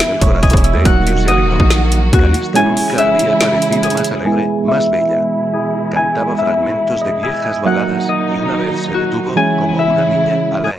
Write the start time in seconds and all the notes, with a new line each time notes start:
Already playing: B2 E3 G#3 B3 E4 G#4 E5 G#5
0.00 snare, closed hi-hat
0.21 E1 C#5, kick, closed hi-hat
0.42 E1 G#4 D#5, kick, closed hi-hat
0.50 E1, kick, closed hi-hat
0.57 closed hi-hat
0.64 E5, closed hi-hat
0.75 E2
0.84 D#1 D#3 F#3 A#3 D#4 F#4 F#5, kick, closed hi-hat
1.07 closed hi-hat
1.28 F#1 D#5, closed hi-hat
1.44 D#1
1.60 A#1, kick
1.70 snare, closed hi-hat
1.92 closed hi-hat
2.13 D#2 F#4, kick, closed hi-hat
2.34 closed hi-hat
2.54 C#3 E3 G#3 C#4 E4 G#4 G#5, closed hi-hat
2.77 open hi-hat
2.98 E5, closed hi-hat
3.19 closed hi-hat
3.41 snare, closed hi-hat
3.62 closed hi-hat
3.72 closed hi-hat
3.83 G#4, closed hi-hat
3.90 closed hi-hat
3.97 closed hi-hat
4.04 closed hi-hat
4.25 B2 E3 G#3 B3 E4 G#4 G#5
4.68 E5
5.53 G#4
5.96 G#5
6.38 E5
7.01 D#5
7.23 G#4 E5
7.45 G#5
7.65 A#2 D#3 F#3 A#3 D#4 F#4 F#5
8.09 D#5
8.94 F#4
9.36 C#3 E3 G#3 C#4 E4 G#5
9.79 E5
10.64 G#4